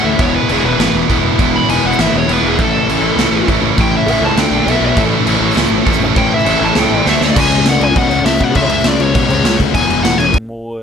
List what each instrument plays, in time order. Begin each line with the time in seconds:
Already playing: overdriven electric guitar A2 E3 A3 C#4 E4
0.04 picked electric bass D2, lead electric guitar E5
0.19 picked electric bass E1, distorted electric guitar E2 B2, overdriven electric guitar E3 G#3 B3 E4, lead electric guitar C#5, kick, crash
0.35 lead electric guitar B4
0.48 picked electric bass E1, distorted electric guitar E2 B2, overdriven electric guitar E3 G#3 B3 E4, crash
0.53 lead electric guitar G#4
0.64 picked electric bass E1, lead electric guitar B4
0.78 picked electric bass G#1, distorted electric guitar E2 B2, overdriven electric guitar E3 G#3 B3 E4, snare, crash
0.93 picked electric bass E1
1.08 picked electric bass E1, distorted electric guitar E2 B2, overdriven electric guitar E3 G#3 B3 E4, kick, crash
1.23 picked electric bass E1
1.39 picked electric bass E1, distorted electric guitar E2 B2, overdriven electric guitar E3 G#3 B3 E4, kick, crash
1.56 lead electric guitar B5
1.69 picked electric bass E1, distorted electric guitar E2 B2, overdriven electric guitar E3 G#3 B3 E4, lead electric guitar G#5, crash
1.84 picked electric bass E1, lead electric guitar F#5
1.99 picked electric bass G#1, distorted electric guitar E2 B2, overdriven electric guitar E3 G#3 B3 E4, lead electric guitar E5, snare, crash
2.14 picked electric bass E1
2.18 lead electric guitar C#5
2.28 picked electric bass E1, distorted electric guitar E2 B2, overdriven electric guitar E3 G#3 B3 E4, crash
2.33 lead electric guitar B4
2.43 picked electric bass E1
2.48 lead electric guitar G#4
2.59 picked electric bass A1, overdriven electric guitar A2 E3 A3 C#4 E4, lead electric guitar A4, kick, crash
2.87 picked electric bass A1, overdriven electric guitar A2 E3 A3 C#4 E4, crash
3.00 picked electric bass A1
3.16 picked electric bass C#2, overdriven electric guitar A2 E3 A3 C#4 E4, snare, crash
3.31 picked electric bass A1
3.48 picked electric bass A1, overdriven electric guitar A2 E3 A3 C#4 E4, kick, crash
3.62 picked electric bass A1
3.77 picked electric bass A1, overdriven electric guitar A2 E3 A3 C#4 E4, kick, crash
3.81 lead electric guitar G5
3.97 lead electric guitar E5
4.06 picked electric bass A1, overdriven electric guitar A2 E3 A3 C#4 E4, crash
4.21 picked electric bass C#2
4.25 lead electric guitar A5
4.35 picked electric bass D2, overdriven electric guitar D3 A3 D4 A4, lead electric guitar G5, snare, crash
4.51 picked electric bass A#1
4.66 picked electric bass B1, overdriven electric guitar B2 F#3 B3 F#4, crash
4.71 lead electric guitar E5
4.81 picked electric bass B1
4.85 lead electric guitar E5
4.97 picked electric bass A1, overdriven electric guitar A2 E3 A3 C#4 E4 A4, kick, crash
5.26 picked electric bass A1, overdriven electric guitar A2 E3 A3 C#4 E4 A4, crash
5.40 picked electric bass A1
5.56 picked electric bass C#2, overdriven electric guitar A2 E3 A3 C#4 E4 A4, snare, crash
5.70 picked electric bass A1
5.86 picked electric bass A1, overdriven electric guitar A2 E3 A3 C#4 E4 A4, kick, crash
6.00 picked electric bass A1
6.16 picked electric bass A1, overdriven electric guitar A2 E3 A3 C#4 E4 A4, lead electric guitar G5, kick, crash
6.34 lead electric guitar E5
6.46 picked electric bass A1, overdriven electric guitar A2 E3 A3 C#4 E4 A4, crash
6.61 picked electric bass A1, lead electric guitar A5
6.75 picked electric bass C#2, overdriven electric guitar A2 E3 A3 C#4 E4 A4, snare, crash
6.79 lead electric guitar G5
6.91 picked electric bass A1
7.05 picked electric bass D2, overdriven electric guitar D3 A3 D4 A4, snare
7.09 lead electric guitar E5
7.21 picked electric bass D2, lead electric guitar D5, snare
7.36 picked electric bass C#2, distorted electric guitar C#3 G#3 C#4, kick, crash
7.40 lead electric guitar G#5
7.50 picked electric bass C#2, crash
7.65 picked electric bass C#2, snare, crash
7.70 lead electric guitar F#5
7.80 picked electric bass C#2, lead electric guitar G#5, crash
7.96 picked electric bass B2, distorted electric guitar C#3 G#3 C#4, lead electric guitar F#5, kick, crash
8.10 picked electric bass C#2, crash
8.24 picked electric bass C#2, lead electric guitar E5, snare, crash
8.40 picked electric bass B2, lead electric guitar F#5, kick, crash
8.55 picked electric bass C#2, distorted electric guitar C#3 G#3, lead electric guitar E5, kick, crash
8.59 distorted electric guitar C#4
8.69 picked electric bass C#2, lead electric guitar E5, crash
8.84 picked electric bass C#2, lead electric guitar D5, snare, crash
9.00 picked electric bass C#2, lead electric guitar C#5, crash
9.14 picked electric bass B2, distorted electric guitar C#3 G#3, kick, crash
9.19 distorted electric guitar C#4
9.28 picked electric bass C#2, crash
9.44 picked electric bass C#2, snare, crash
9.60 picked electric bass D2, kick, crash
9.74 picked electric bass E1, distorted electric guitar E2 B2 E3, lead electric guitar G#5, kick, crash
9.89 picked electric bass E1, crash
10.03 picked electric bass E1, lead electric guitar F#5, snare, crash
10.18 picked electric bass E1, lead electric guitar G#5, crash
10.34 picked electric bass D2, distorted electric guitar E2, kick, crash